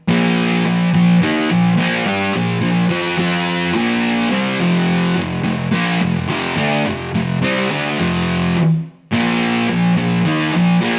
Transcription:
0.08 distorted electric guitar A#2 F3 A#3
0.65 distorted electric guitar A#2 F3
0.94 distorted electric guitar A#2 F3
1.22 distorted electric guitar D#3 A#3 D#4
1.50 distorted electric guitar A#2 F3
1.77 distorted electric guitar A#2 F3 A#3
2.06 distorted electric guitar G3 D4 G4
2.34 distorted electric guitar A#2 F3
2.61 distorted electric guitar A#2 F3
2.89 distorted electric guitar F3 C4 F4
3.17 distorted electric guitar F3 C4 F4
3.74 distorted electric guitar A#2 F3 A#3
4.30 distorted electric guitar C3 G3 C4
4.59 distorted electric guitar F2 C3 F3
5.16 distorted electric guitar F2 C3
5.44 distorted electric guitar F2 C3
5.71 distorted electric guitar A#2 F3 A#3
6.01 distorted electric guitar F2 C3
6.28 distorted electric guitar F2 C3 F3
6.56 distorted electric guitar D3 A3 D4
6.85 distorted electric guitar F2 C3
7.15 distorted electric guitar F2 C3
7.42 distorted electric guitar C3 G3 C4
7.70 distorted electric guitar D3 A3 D4
7.99 distorted electric guitar F2 C3 F3
8.57 muted distorted electric guitar stroke
9.12 distorted electric guitar A#2 F3 A#3
9.69 distorted electric guitar A#2 F3
9.97 distorted electric guitar A#2 F3
10.26 distorted electric guitar D#3 A#3 D#4
10.54 distorted electric guitar A#2 F3
10.81 distorted electric guitar A#2 F3 A#3

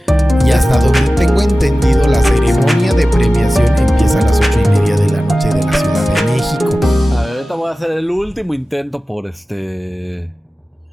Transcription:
0.08 808-style bass C2, string section C3 A#3 D#4 A#4, synth keys D#3, grand piano D5, soft synth lead G5, closed hi-hat
0.19 closed hi-hat
0.30 synth keys C4, grand piano C5, closed hi-hat
0.40 808-style bass C2, closed hi-hat
0.52 synth keys D#4, closed hi-hat
0.63 808-style bass C3, grand piano A#4, closed hi-hat
0.73 808-style bass C2, synth keys A#3, closed hi-hat
0.81 grand piano G#4, closed hi-hat
0.88 closed hi-hat
0.95 clap, closed hi-hat
1.06 grand piano A#4, closed hi-hat
1.17 808-style bass C2, soft synth lead F5, closed hi-hat
1.28 grand piano G#4, closed hi-hat
1.39 synth keys D#3, closed hi-hat
1.50 closed hi-hat
1.60 synth keys D#3, closed hi-hat
1.82 808-style bass A#1, synth keys D3, string section F3 D4, grand piano A#4, soft synth lead G5, closed hi-hat
1.93 closed hi-hat
2.04 synth keys C4, grand piano G#4, closed hi-hat
2.14 808-style bass A#1, closed hi-hat
2.25 synth keys D4, grand piano G4, clap, closed hi-hat
2.37 closed hi-hat
2.47 synth keys A#3, grand piano F4, closed hi-hat, open hi-hat
2.55 808-style bass A#2, closed hi-hat
2.62 closed hi-hat
2.69 clap, closed hi-hat
2.80 closed hi-hat
2.90 808-style bass A#1, grand piano A#4, closed hi-hat
3.02 closed hi-hat
3.12 synth keys F3, grand piano G#4, closed hi-hat
3.23 closed hi-hat
3.34 synth keys D3, soft synth lead F5, closed hi-hat
3.56 808-style bass C2, synth keys D#3, string section A#3 D#4, grand piano D5, soft synth lead G5, closed hi-hat
3.67 closed hi-hat
3.77 synth keys C4, grand piano C5, closed hi-hat
3.88 808-style bass C2, closed hi-hat
3.99 synth keys D#4, closed hi-hat
4.10 808-style bass G3, grand piano A#4, closed hi-hat
4.21 808-style bass C2, synth keys A#3, closed hi-hat
4.28 grand piano G#4, closed hi-hat
4.36 closed hi-hat
4.43 clap, closed hi-hat
4.53 grand piano A#4, closed hi-hat
4.65 808-style bass G2, soft synth lead F5, closed hi-hat
4.75 grand piano G#4, closed hi-hat
4.86 synth keys D#3, closed hi-hat
4.97 closed hi-hat
5.08 synth keys D#3, closed hi-hat
5.29 synth keys D#3, string section F3 D#4 G#4, soft synth lead D#5, grand piano F5, closed hi-hat
5.41 closed hi-hat
5.51 synth keys C4, grand piano D#5, closed hi-hat
5.62 closed hi-hat
5.73 synth keys D#4, grand piano D5, clap, closed hi-hat
5.84 closed hi-hat
5.95 synth keys G#3, grand piano C5, closed hi-hat, open hi-hat
6.06 closed hi-hat
6.17 grand piano A#4, clap, closed hi-hat
6.28 closed hi-hat
6.39 soft synth lead F5, closed hi-hat
6.49 closed hi-hat
6.60 synth keys F3, grand piano G#4, closed hi-hat
6.71 closed hi-hat
6.82 808-style bass C2, string section C3 A#3 D#4 G4, synth keys D#3 G3 A#3 C4, grand piano G4, soft synth lead D#5, crash

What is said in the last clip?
Y hasta donde tengo entendido, la ceremonia de premiación empieza a las ocho y media de la noche de la Ciudad de México. A ver, ahorita voy a hacer el último intento por este.